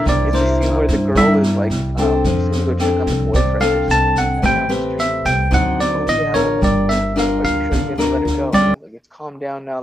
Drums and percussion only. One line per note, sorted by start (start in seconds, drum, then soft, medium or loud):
0.06 kick medium
0.06 cross-stick medium
0.06 snare soft
0.34 snare soft
0.61 snare soft
0.88 kick soft
0.88 snare soft
1.15 kick medium
1.15 cross-stick medium
1.15 snare soft
1.43 snare soft
1.70 snare soft
1.97 kick soft
1.97 cross-stick medium
1.97 snare soft
2.24 kick medium
2.24 snare soft
2.52 snare soft
2.79 cross-stick medium
2.79 snare soft
3.07 kick soft
3.07 snare soft
3.34 kick medium
3.34 snare soft
3.61 cross-stick medium
3.61 snare soft
3.89 snare soft
4.16 kick soft
4.16 snare soft
4.43 kick medium
4.43 cross-stick medium
4.43 snare soft
4.71 snare soft
4.99 snare soft
5.25 kick soft
5.25 snare soft
5.52 kick medium
5.52 cross-stick medium
5.52 snare soft
5.80 snare soft
6.07 snare soft
6.34 kick soft
6.34 cross-stick medium
6.34 snare soft
6.62 kick medium
6.62 snare soft
6.90 snare soft
7.18 cross-stick medium
7.18 snare soft
7.44 kick soft
7.44 snare soft
7.72 kick medium
7.72 snare soft
7.99 cross-stick medium
7.99 snare soft
8.27 snare soft
8.53 kick soft
8.53 snare soft